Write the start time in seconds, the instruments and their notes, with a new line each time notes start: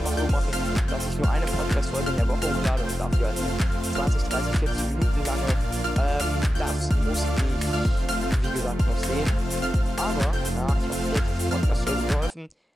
Already playing: detuned saw bass D2, analog synth pad D3 F3 A3 F4, supersaw synth A3 D4 F4 D5 G5, synth pluck G6
0.06 open hi-hat, cabasa
0.17 detuned saw bass D2, supersaw synth A3 D4 F4 D5 G5, synth pluck G6, closed hi-hat, cabasa
0.29 detuned saw bass F1, analog synth pad C3, supersaw synth A3 C4 F4 C5 F5, synth pluck F6, kick, closed hi-hat, crash, cabasa
0.41 closed hi-hat, cabasa
0.53 detuned saw bass F1, supersaw synth A3 C4 F4 C5 F5, synth pluck F6, finger snap, open hi-hat, cabasa
0.65 closed hi-hat, cabasa
0.76 kick, clap, closed hi-hat, cabasa
0.88 detuned saw bass F1, supersaw synth A3 C4 F4 C5 G5, synth pluck G6, closed hi-hat, cabasa
1.00 open hi-hat, cabasa
1.12 closed hi-hat, cabasa
1.23 detuned saw bass F1, supersaw synth A3 C4 F4 C5 F5, synth pluck F6, kick, closed hi-hat, cabasa
1.35 closed hi-hat, cabasa
1.47 finger snap, open hi-hat, cabasa
1.59 closed hi-hat, cabasa
1.71 detuned saw bass F1, supersaw synth A3 C4 F4 C5 F5, synth pluck F6, kick, clap, closed hi-hat, cabasa
1.83 closed hi-hat, cabasa
1.94 open hi-hat, cabasa
2.06 detuned saw bass F1, supersaw synth A3 C4 F4 C5 F5, synth pluck F6, closed hi-hat, cabasa
2.18 detuned saw bass F1, supersaw synth A3 C4 F4 C5 F5, synth pluck F6, kick, closed hi-hat, cabasa
2.30 closed hi-hat, cabasa
2.42 detuned saw bass F1, supersaw synth A3 C4 F4 C5 F5, synth pluck F6, finger snap, open hi-hat, cabasa
2.54 closed hi-hat, cabasa
2.65 kick, clap, closed hi-hat, cabasa
2.77 detuned saw bass F1, supersaw synth A3 C4 F4 C5 G5, synth pluck G6, closed hi-hat, cabasa
2.89 open hi-hat, cabasa
3.01 closed hi-hat, cabasa
3.13 detuned saw bass F1, supersaw synth A3 C4 F4 C5 F5, synth pluck F6, kick, closed hi-hat, cabasa
3.24 closed hi-hat, cabasa
3.36 open hi-hat, cabasa
3.48 closed hi-hat, cabasa
3.60 detuned saw bass F2, supersaw synth A3 C4 F4 C5 F5, synth pluck F6, kick, clap, closed hi-hat, cabasa
3.72 closed hi-hat, cabasa
3.84 open hi-hat, cabasa
3.95 detuned saw bass F1, supersaw synth A3 C4 F4 C5 F5, synth pluck F6, closed hi-hat, cabasa
4.07 detuned saw bass A#1, analog synth pad D3 A#3 F4, supersaw synth A#3 D4 F4 D5 F5, synth pluck F6, kick, closed hi-hat, cabasa
4.19 closed hi-hat, cabasa
4.31 detuned saw bass A#1, supersaw synth A#3 D4 F4 D5 F5, synth pluck F6, finger snap, open hi-hat, cabasa
4.43 cabasa
4.54 kick, clap, closed hi-hat, cabasa
4.66 detuned saw bass A#1, supersaw synth A#3 D4 F4 D5 G5, synth pluck G6, closed hi-hat, cabasa
4.78 open hi-hat, cabasa
4.90 closed hi-hat, cabasa
5.01 detuned saw bass A#1, supersaw synth A#3 D4 F4 D5 F5, synth pluck F6, kick, closed hi-hat, cabasa
5.13 closed hi-hat, cabasa
5.25 finger snap, open hi-hat, cabasa
5.37 closed hi-hat, cabasa
5.49 detuned saw bass A#1, supersaw synth A#3 D4 F4 D5 F5, synth pluck F6, kick, clap, closed hi-hat, cabasa
5.61 closed hi-hat, cabasa
5.72 open hi-hat, cabasa
5.84 detuned saw bass A#1, supersaw synth A#3 D4 F4 D5 F5, synth pluck F6, closed hi-hat, cabasa
5.96 detuned saw bass D2, analog synth pad F3 A3, supersaw synth A3 D4 F4 D5 F5, synth pluck F6, finger snap, kick, closed hi-hat, cabasa
6.08 closed hi-hat, cabasa
6.20 detuned saw bass D2, supersaw synth A3 D4 F4 D5 F5, synth pluck F6, finger snap, open hi-hat, cabasa
6.31 closed hi-hat, cabasa
6.43 kick, clap, closed hi-hat, cabasa
6.55 detuned saw bass D2, supersaw synth A3 D4 F4 D5 G5, synth pluck G6, closed hi-hat, cabasa
6.67 open hi-hat, cabasa
6.79 closed hi-hat, cabasa
6.91 detuned saw bass D2, supersaw synth A3 D4 F4 D5 F5, synth pluck F6, kick, closed hi-hat, cabasa
7.02 closed hi-hat, cabasa
7.14 open hi-hat, cabasa
7.26 closed hi-hat, cabasa
7.38 detuned saw bass D2, supersaw synth A3 D4 F4 D5 F5, synth pluck F6, kick, clap, closed hi-hat, cabasa
7.50 closed hi-hat, cabasa
7.61 finger snap, open hi-hat, cabasa
7.73 detuned saw bass D2, supersaw synth A3 D4 F4 D5 F5, synth pluck F6, closed hi-hat, cabasa
7.85 detuned saw bass F1, analog synth pad C3, supersaw synth A3 C4 F4 C5 F5, synth pluck F6, kick, closed hi-hat, cabasa
7.97 closed hi-hat, cabasa
8.08 detuned saw bass F1, supersaw synth A3 C4 F4 C5 F5, synth pluck F6, finger snap, open hi-hat, cabasa
8.20 closed hi-hat, cabasa
8.32 kick, clap, closed hi-hat, cabasa
8.44 detuned saw bass F1, supersaw synth A3 C4 F4 C5 G5, synth pluck G6, closed hi-hat, cabasa
8.56 open hi-hat, cabasa
8.68 closed hi-hat, cabasa
8.79 detuned saw bass F1, supersaw synth A3 C4 F4 C5 F5, synth pluck F6, kick, closed hi-hat, cabasa
8.91 closed hi-hat, cabasa
9.03 finger snap, open hi-hat, cabasa
9.15 closed hi-hat, cabasa
9.27 detuned saw bass F1, supersaw synth A3 C4 F4 C5 F5, synth pluck F6, kick, clap, closed hi-hat, cabasa
9.39 closed hi-hat, cabasa
9.50 open hi-hat, cabasa
9.62 detuned saw bass F1, supersaw synth A3 C4 F4 C5 F5, synth pluck F6, cabasa
9.74 detuned saw bass F1, supersaw synth A3 C4 F4 C5 F5, synth pluck F6, kick, closed hi-hat, cabasa
9.86 closed hi-hat, cabasa
9.97 detuned saw bass F1, supersaw synth A3 C4 F4 C5 F5, synth pluck F6, finger snap, open hi-hat, cabasa
10.09 closed hi-hat, cabasa
10.21 kick, clap, closed hi-hat, cabasa
10.33 detuned saw bass F1, supersaw synth A3 C4 F4 C5 G5, synth pluck G6, closed hi-hat, cabasa
10.45 open hi-hat, cabasa
10.57 closed hi-hat, cabasa
10.68 detuned saw bass F1, supersaw synth A3 C4 F4 C5 F5, synth pluck F6, kick, closed hi-hat, cabasa
10.80 closed hi-hat, cabasa
10.92 open hi-hat, cabasa
11.04 closed hi-hat, cabasa
11.16 detuned saw bass F2, supersaw synth A3 C4 F4 C5 F5, synth pluck F6, kick, clap, closed hi-hat, cabasa
11.28 closed hi-hat, cabasa
11.39 open hi-hat, cabasa
11.51 detuned saw bass F2, supersaw synth A3 C4 F4 C5 F5, synth pluck F6, closed hi-hat, cabasa
11.63 detuned saw bass A#1, analog synth pad D3 A#3 F4, supersaw synth A#3 D4 F4 D5 F5, synth pluck F6, kick, closed hi-hat, cabasa
11.75 closed hi-hat, cabasa
11.86 detuned saw bass A#1, supersaw synth A#3 D4 F4 D5 F5, synth pluck F6, finger snap, open hi-hat, cabasa
11.98 closed hi-hat, cabasa
12.10 kick, clap, closed hi-hat, cabasa
12.22 detuned saw bass A#1, supersaw synth A#3 D4 F4 D5 G5, synth pluck G6, closed hi-hat, cabasa